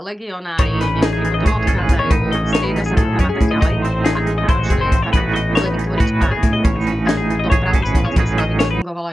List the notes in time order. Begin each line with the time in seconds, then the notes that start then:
0.59 A1 A2 D#4 C#5, kick, closed hi-hat
0.81 C#4 B4, snare, closed hi-hat
1.02 D#4 G#4, snare, closed hi-hat
1.13 G#4
1.25 E3, closed hi-hat
1.34 D#5
1.45 A1 G#4 C#5, kick, closed hi-hat
1.67 G#1 C#4 A4, kick, closed hi-hat
1.78 B4
1.89 A1 E2, kick, closed hi-hat
1.99 C#5
2.10 A1 A2 D#4 B4, kick, closed hi-hat
2.32 C#4 D#5, closed hi-hat
2.53 D#4 C#5, snare, closed hi-hat
2.64 B4
2.76 F#3, snare, closed hi-hat
2.86 G#4
2.97 A2 G#4 A4, kick, closed hi-hat
3.19 F#2 C#4 C#5, kick, closed hi-hat
3.29 G#4
3.41 A2, kick, closed hi-hat
3.51 D#5
3.61 A1 A2 D#4 D#5, kick, closed hi-hat
3.82 C4 C5, closed hi-hat
4.04 D#4 G#4, snare, closed hi-hat
4.16 G#4
4.27 G#3, closed hi-hat
4.38 D#5
4.48 A1 E4 C5, kick, closed hi-hat
4.59 F#4
4.70 F#1 C4 G#4, kick, closed hi-hat
4.81 C5
4.92 A1 A2, kick, closed hi-hat
5.03 C#5
5.13 A1 A2 E3 B3 D#4 B4, kick, closed hi-hat
5.18 F#4
5.34 B3 D#5, closed hi-hat
5.55 D#4 C#5, snare, closed hi-hat
5.66 B4
5.78 E3, closed hi-hat
5.87 G#4
5.98 A2 F#4 B4, kick, closed hi-hat
6.21 G#1 B3 C#5, kick, closed hi-hat
6.31 G#4
6.43 A2, kick, closed hi-hat
6.53 D#5
6.64 A1 A2 C#4 C#5, kick, closed hi-hat
6.76 D#4
6.86 C#4 B4, closed hi-hat
7.07 D#4 G#4, snare, closed hi-hat
7.17 G#4
7.30 E3, closed hi-hat
7.39 D#5
7.50 A1 G#4 C#5, kick, closed hi-hat
7.72 G#1 C#4 A4, kick, closed hi-hat
7.82 B4
7.95 A1 E2, kick, closed hi-hat
8.05 C#5
8.16 A1 A2 F#3 C#4 D#4 G#4 B4, kick, closed hi-hat
8.38 C#4 D#5, closed hi-hat
8.59 C#4 C#5, snare, closed hi-hat
8.71 D#4 B4